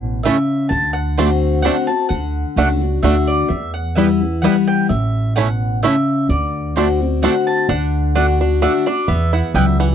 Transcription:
0.00 0.27 A1 loud
0.00 0.21 A2 medium
0.00 0.23 B2 medium
0.00 0.20 F#5 medium
0.23 0.69 C#3 medium
0.23 0.35 A3 loud
0.23 0.36 A3 medium
0.23 0.36 C#4 medium
0.23 0.35 E4 medium
0.23 0.37 E4 medium
0.23 0.35 C#5 loud
0.23 0.67 E5 medium
0.23 0.35 A5 medium
0.69 1.67 D2 medium
0.69 1.16 D3 medium
0.69 0.93 A5 medium
0.93 1.61 F#5 medium
1.18 1.62 D3 medium
1.18 1.62 A3 medium
1.18 1.29 A3 medium
1.18 1.27 C4 loud
1.18 1.29 C4 medium
1.18 1.63 C4 loud
1.18 1.29 D4 medium
1.18 1.28 F#4 medium
1.18 1.63 F#4 medium
1.18 1.28 D5 loud
1.18 1.28 A5 loud
1.62 1.88 D3 medium
1.62 1.88 A3 medium
1.62 1.76 A3 medium
1.62 1.74 C4 medium
1.62 1.89 C4 loud
1.62 1.76 C4 medium
1.62 1.76 D4 medium
1.62 1.74 F#4 medium
1.62 1.88 F#4 loud
1.62 1.74 D5 loud
1.62 1.87 F#5 loud
1.62 1.74 A5 loud
1.87 2.11 C4 soft
1.87 2.10 F#4 medium
1.87 2.08 A5 loud
2.09 2.43 D2 medium
2.09 2.56 D3 medium
2.09 3.02 F#5 medium
2.56 2.96 C#2 medium
2.56 2.81 D3 medium
2.56 2.67 A3 medium
2.56 2.81 A3 medium
2.56 2.69 A3 medium
2.56 2.81 D4 medium
2.56 2.69 D4 medium
2.56 2.67 F#4 medium
2.56 2.80 F#4 medium
2.56 2.67 D5 loud
2.56 2.68 F#5 loud
2.81 3.03 D4 soft
2.81 3.03 F#4 medium
3.03 3.43 D2 loud
3.03 3.48 D3 medium
3.03 3.13 A3 loud
3.03 3.48 A3 medium
3.03 3.15 A3 medium
3.03 3.48 D4 medium
3.03 3.16 D4 medium
3.03 3.13 F#4 medium
3.03 3.49 F#4 medium
3.03 3.14 D5 loud
3.03 3.29 E5 medium
3.03 3.14 F#5 loud
3.27 3.48 D5 medium
3.49 4.46 E2 medium
3.49 4.39 E2 medium
3.49 3.73 E5 medium
3.74 3.95 F#5 medium
3.95 4.20 E3 medium
3.95 4.21 G3 medium
3.95 4.08 G3 medium
3.95 4.06 B3 medium
3.95 4.21 B3 medium
3.95 4.08 B3 medium
3.95 4.06 E4 medium
3.95 4.20 E4 medium
3.95 4.09 E4 medium
3.95 4.07 B4 loud
3.95 4.44 E5 medium
3.95 4.07 G5 medium
4.21 4.43 B3 soft
4.21 4.42 E4 medium
4.42 4.87 E3 medium
4.42 4.88 G3 medium
4.42 4.55 G3 medium
4.42 4.53 B3 medium
4.42 4.88 B3 medium
4.42 4.55 B3 medium
4.42 4.53 E4 medium
4.42 4.88 E4 loud
4.42 4.55 E4 medium
4.42 4.53 B4 loud
4.42 4.66 F#5 medium
4.42 4.53 G5 loud
4.68 4.89 G5 loud
4.89 5.86 A1 medium
4.89 5.79 A2 medium
4.89 5.33 E5 medium
5.36 5.81 B2 medium
5.36 5.46 A3 medium
5.36 5.48 A3 medium
5.36 5.48 C#4 medium
5.36 5.46 E4 medium
5.36 5.48 E4 medium
5.36 5.46 C#5 loud
5.36 5.82 F#5 medium
5.36 5.46 A5 medium
5.83 6.27 C#3 medium
5.83 5.92 A3 medium
5.83 5.94 A3 medium
5.83 5.95 C#4 medium
5.83 5.93 E4 medium
5.83 5.95 E4 medium
5.83 5.93 C#5 loud
5.83 6.26 E5 medium
5.83 5.93 A5 loud
6.29 7.25 D2 loud
6.29 6.75 D3 medium
6.29 7.19 D5 medium
6.76 7.00 D3 medium
6.76 7.00 A3 medium
6.76 6.88 A3 medium
6.76 6.86 C4 loud
6.76 7.00 C4 medium
6.76 6.88 C4 medium
6.76 6.88 D4 medium
6.76 6.86 F#4 medium
6.76 7.00 F#4 loud
6.76 6.86 D5 medium
6.76 6.86 A5 loud
7.01 7.22 C4 soft
7.01 7.22 F#4 soft
7.22 7.67 D3 medium
7.22 7.67 A3 medium
7.22 7.34 A3 medium
7.22 7.32 C4 medium
7.22 7.67 C4 medium
7.22 7.34 C4 medium
7.22 7.34 D4 medium
7.22 7.32 F#4 medium
7.22 7.68 F#4 loud
7.22 7.33 D5 medium
7.22 7.46 F#5 medium
7.22 7.33 A5 loud
7.47 7.69 A5 medium
7.69 8.65 D2 medium
7.69 8.14 D3 loud
7.69 8.14 D4 medium
7.69 8.58 F#5 medium
8.15 8.39 D3 medium
8.15 8.25 A3 medium
8.15 8.40 A3 medium
8.15 8.40 D4 medium
8.15 8.25 F#4 medium
8.15 8.39 F#4 medium
8.15 8.25 D5 loud
8.15 8.25 F#5 loud
8.40 8.61 D4 medium
8.40 8.61 D4 soft
8.40 8.61 F#4 medium
8.61 8.85 D3 medium
8.61 8.72 A3 medium
8.61 8.86 A3 medium
8.61 8.86 D4 medium
8.61 8.72 F#4 medium
8.61 8.86 F#4 loud
8.61 8.72 D5 loud
8.61 8.88 E5 medium
8.61 8.72 F#5 loud
8.86 9.09 D4 medium
8.86 9.08 F#4 medium
8.86 9.07 D5 medium
9.08 9.40 E2 loud
9.08 9.94 E2 medium
9.08 9.75 B3 medium
9.08 9.32 E5 medium
9.33 9.94 E4 medium
9.33 9.55 F#5 medium
9.54 9.94 C#2 loud
9.54 9.94 F#3 medium
9.54 9.94 G3 medium
9.54 9.64 B3 medium
9.54 9.65 E4 loud
9.54 9.65 B4 loud
9.54 9.79 E5 medium
9.54 9.65 G5 loud
9.80 9.94 E3 medium
9.80 9.94 F#5 medium

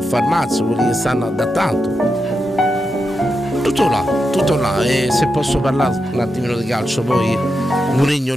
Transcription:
0.00 0.84 F#2 soft
0.00 0.47 A3 soft
0.00 0.47 C#4 soft
0.00 0.48 F#4 soft
0.00 0.19 C#5 soft
0.15 0.80 G#5 medium
0.51 0.79 A3 soft
0.51 0.78 C#4 soft
0.51 0.79 F#4 soft
0.79 1.11 A1 soft
0.79 1.41 F#5 medium
1.12 1.68 A3 soft
1.12 1.69 C#4 soft
1.12 1.69 F#4 soft
1.39 1.71 C#5 medium
1.72 1.98 A3 soft
1.72 1.98 C#4 soft
1.72 1.98 F#4 soft
2.00 2.31 B1 soft
2.00 2.60 D5 medium
2.30 2.87 G3 soft
2.30 2.87 D4 soft
2.30 2.87 G4 soft
2.58 3.20 F#5 medium
2.92 3.19 G3 soft
2.92 3.19 D4 soft
2.92 3.20 G4 soft
3.19 3.50 C#2 soft
3.19 3.79 F5 medium
3.52 4.07 G#3 soft
3.52 4.07 C#4 soft
3.52 4.07 F4 soft
3.78 4.09 G#5 medium
4.08 4.39 G#3 soft
4.08 4.39 C#4 soft
4.08 4.39 F4 soft
4.08 4.41 C#5 medium
4.39 4.75 D2 soft
4.39 5.11 D5 medium
4.76 5.09 F#3 soft
4.76 5.09 A3 soft
4.76 5.09 F#4 soft
5.10 5.46 C#2 soft
5.10 5.80 G#5 medium
5.47 5.78 C#3 soft
5.47 5.79 B3 soft
5.47 5.79 F4 soft
5.80 6.15 F#2 soft
5.80 6.48 F#5 medium
6.15 6.77 C#3 soft
6.15 6.77 A3 soft
6.15 6.78 F#4 soft
6.80 7.09 C#3 soft
6.80 7.10 A3 soft
6.80 7.10 F#4 soft
7.11 8.09 F#2 soft
7.11 7.70 C#5 soft
7.11 7.69 A#5 medium
7.11 7.73 C#6 medium
7.28 7.53 C#3 soft
7.43 7.68 C#4 soft
7.58 8.05 A#3 soft
7.70 8.09 A#4 soft
7.70 8.09 F#5 soft
7.70 8.09 A#5 medium
7.88 8.09 C#3 soft
8.02 8.09 C#4 soft

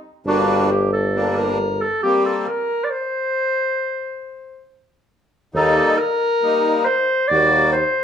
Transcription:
0.25 1.84 G1 medium
0.25 0.70 G3 medium
0.25 0.70 A#3 medium
0.25 0.70 D4 medium
0.25 0.67 F#4 medium
0.70 0.90 G4 medium
0.93 1.33 A4 medium
1.15 1.58 G3 medium
1.15 1.58 A#3 soft
1.15 1.58 D4 medium
1.37 1.83 A#4 medium
1.81 2.02 A4 medium
2.03 2.47 G3 medium
2.03 2.47 A#3 medium
2.03 2.47 C4 medium
2.03 2.23 G4 medium
2.25 2.49 A4 medium
2.47 2.86 A#4 medium
2.84 2.92 D5 medium
2.90 4.67 C5 loud
5.54 5.81 D#2 medium
5.54 5.99 G3 medium
5.54 5.99 A#3 medium
5.54 5.99 D#4 medium
5.54 5.99 A4 medium
5.98 6.86 A#4 loud
6.42 6.87 G3 medium
6.42 6.87 A#3 medium
6.42 6.87 D#4 medium
6.85 7.29 C5 medium
7.28 7.83 D#2 medium
7.28 7.75 G3 medium
7.28 7.75 A#3 medium
7.28 7.75 F#4 medium
7.28 7.71 D5 loud
7.72 8.03 C5 loud

